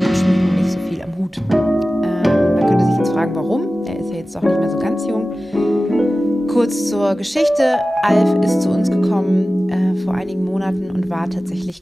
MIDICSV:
0, 0, Header, 1, 3, 480
1, 0, Start_track
1, 0, Key_signature, 4, "major"
1, 0, Tempo, 731707
1, 33, Time_signature, 4, 2, 24, 8
1, 7675, End_track
2, 0, Start_track
2, 0, Title_t, "Tine electric piano"
2, 0, Program_c, 0, 4
2, 0, Note_on_c, 0, 57, 81
2, 0, Note_on_c, 0, 61, 70
2, 0, Note_on_c, 0, 64, 74
2, 0, Note_on_c, 0, 66, 75
2, 0, Note_on_c, 0, 73, 83
2, 567, Note_off_c, 0, 57, 0
2, 570, Note_off_c, 0, 61, 0
2, 573, Note_off_c, 0, 64, 0
2, 577, Note_off_c, 0, 66, 0
2, 579, Note_off_c, 0, 73, 0
2, 980, Note_on_c, 0, 57, 80
2, 987, Note_on_c, 0, 61, 75
2, 994, Note_on_c, 0, 64, 82
2, 1000, Note_on_c, 0, 66, 75
2, 1006, Note_on_c, 0, 75, 86
2, 1456, Note_off_c, 0, 57, 0
2, 1463, Note_on_c, 0, 57, 85
2, 1469, Note_on_c, 0, 62, 79
2, 1470, Note_off_c, 0, 61, 0
2, 1473, Note_off_c, 0, 64, 0
2, 1474, Note_on_c, 0, 74, 67
2, 1475, Note_on_c, 0, 65, 76
2, 1476, Note_off_c, 0, 66, 0
2, 1479, Note_off_c, 0, 75, 0
2, 1481, Note_on_c, 0, 67, 79
2, 1487, Note_on_c, 0, 72, 96
2, 1671, Note_off_c, 0, 57, 0
2, 1674, Note_off_c, 0, 62, 0
2, 1677, Note_off_c, 0, 65, 0
2, 1680, Note_off_c, 0, 67, 0
2, 1683, Note_off_c, 0, 72, 0
2, 1697, Note_off_c, 0, 74, 0
2, 1705, Note_on_c, 0, 57, 73
2, 1712, Note_on_c, 0, 62, 62
2, 1716, Note_on_c, 0, 79, 60
2, 1717, Note_on_c, 0, 65, 65
2, 1723, Note_on_c, 0, 67, 67
2, 1731, Note_on_c, 0, 69, 75
2, 1906, Note_off_c, 0, 57, 0
2, 1909, Note_off_c, 0, 62, 0
2, 1912, Note_off_c, 0, 65, 0
2, 1915, Note_off_c, 0, 67, 0
2, 1919, Note_off_c, 0, 69, 0
2, 1938, Note_off_c, 0, 79, 0
2, 1945, Note_on_c, 0, 56, 74
2, 1951, Note_on_c, 0, 61, 63
2, 1957, Note_on_c, 0, 64, 70
2, 1962, Note_on_c, 0, 66, 72
2, 1969, Note_on_c, 0, 71, 79
2, 2689, Note_off_c, 0, 56, 0
2, 2692, Note_off_c, 0, 61, 0
2, 2695, Note_off_c, 0, 64, 0
2, 2697, Note_off_c, 0, 66, 0
2, 2701, Note_off_c, 0, 71, 0
2, 2902, Note_on_c, 0, 56, 82
2, 2909, Note_on_c, 0, 61, 74
2, 2913, Note_on_c, 0, 64, 76
2, 2920, Note_on_c, 0, 66, 81
2, 2927, Note_on_c, 0, 73, 93
2, 3477, Note_off_c, 0, 56, 0
2, 3480, Note_off_c, 0, 61, 0
2, 3482, Note_off_c, 0, 64, 0
2, 3486, Note_off_c, 0, 66, 0
2, 3489, Note_off_c, 0, 73, 0
2, 3626, Note_on_c, 0, 56, 69
2, 3631, Note_on_c, 0, 61, 59
2, 3638, Note_on_c, 0, 64, 64
2, 3643, Note_on_c, 0, 66, 64
2, 3650, Note_on_c, 0, 68, 71
2, 3827, Note_off_c, 0, 56, 0
2, 3829, Note_off_c, 0, 61, 0
2, 3833, Note_off_c, 0, 64, 0
2, 3835, Note_off_c, 0, 66, 0
2, 3839, Note_off_c, 0, 68, 0
2, 3864, Note_on_c, 0, 56, 67
2, 3871, Note_on_c, 0, 59, 63
2, 3877, Note_on_c, 0, 62, 63
2, 3883, Note_on_c, 0, 64, 65
2, 3889, Note_on_c, 0, 69, 59
2, 3930, Note_on_c, 0, 71, 75
2, 3934, Note_off_c, 0, 69, 0
2, 4608, Note_off_c, 0, 56, 0
2, 4612, Note_off_c, 0, 59, 0
2, 4615, Note_off_c, 0, 62, 0
2, 4618, Note_off_c, 0, 64, 0
2, 4642, Note_off_c, 0, 71, 0
2, 4834, Note_on_c, 0, 74, 60
2, 4975, Note_off_c, 0, 74, 0
2, 4985, Note_on_c, 0, 76, 56
2, 5076, Note_on_c, 0, 80, 60
2, 5211, Note_off_c, 0, 76, 0
2, 5221, Note_off_c, 0, 80, 0
2, 5229, Note_on_c, 0, 80, 59
2, 5303, Note_on_c, 0, 54, 85
2, 5308, Note_on_c, 0, 59, 72
2, 5314, Note_on_c, 0, 62, 72
2, 5315, Note_on_c, 0, 76, 66
2, 5320, Note_on_c, 0, 64, 77
2, 5326, Note_on_c, 0, 68, 93
2, 5453, Note_off_c, 0, 80, 0
2, 5511, Note_off_c, 0, 54, 0
2, 5514, Note_off_c, 0, 59, 0
2, 5517, Note_off_c, 0, 62, 0
2, 5520, Note_off_c, 0, 64, 0
2, 5523, Note_off_c, 0, 68, 0
2, 5545, Note_on_c, 0, 54, 64
2, 5551, Note_on_c, 0, 59, 59
2, 5558, Note_on_c, 0, 62, 58
2, 5564, Note_on_c, 0, 64, 61
2, 5570, Note_on_c, 0, 71, 70
2, 5743, Note_off_c, 0, 54, 0
2, 5749, Note_off_c, 0, 59, 0
2, 5751, Note_on_c, 0, 54, 64
2, 5753, Note_off_c, 0, 62, 0
2, 5755, Note_off_c, 0, 64, 0
2, 5759, Note_off_c, 0, 71, 0
2, 5768, Note_off_c, 0, 76, 0
2, 5775, Note_on_c, 0, 59, 57
2, 5801, Note_on_c, 0, 61, 57
2, 5824, Note_on_c, 0, 64, 58
2, 5848, Note_on_c, 0, 68, 63
2, 7675, Note_off_c, 0, 54, 0
2, 7675, Note_off_c, 0, 59, 0
2, 7675, Note_off_c, 0, 61, 0
2, 7675, Note_off_c, 0, 64, 0
2, 7675, Note_off_c, 0, 68, 0
2, 7675, End_track
3, 0, Start_track
3, 0, Title_t, "Upright bass"
3, 0, Program_c, 1, 32
3, 32, Note_on_c, 1, 30, 100
3, 414, Note_off_c, 1, 30, 0
3, 899, Note_on_c, 1, 33, 73
3, 973, Note_off_c, 1, 33, 0
3, 992, Note_on_c, 1, 37, 82
3, 1183, Note_off_c, 1, 37, 0
3, 1474, Note_on_c, 1, 29, 106
3, 1664, Note_off_c, 1, 29, 0
3, 1713, Note_on_c, 1, 35, 80
3, 1903, Note_off_c, 1, 35, 0
3, 7675, End_track
0, 0, End_of_file